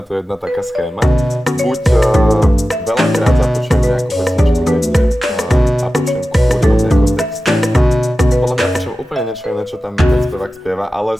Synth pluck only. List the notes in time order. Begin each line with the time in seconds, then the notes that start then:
1.02 D3 B3 C#4 F#4
1.46 D3 B3 C#4 F#4
2.14 E3 A3 D4 G4
2.42 E3 A3 D4 G4
2.98 E3 A3 D4 G4
3.26 D3 B3 C#4 F#4
3.70 D3 B3 C#4 F#4
4.38 E3 B3 D4 G4
4.66 E3 B3 D4 G4
5.50 D3 B3 C#4 F#4
5.95 D3 B3 C#4 F#4
6.62 E3 A3 D4 G4
6.91 E3 A3 D4 G4
7.47 E3 A3 D4 G4
7.75 D3 B3 C#4 F#4
8.19 D3 B3 C#4 F#4
9.99 D3 B3 C#4 F#4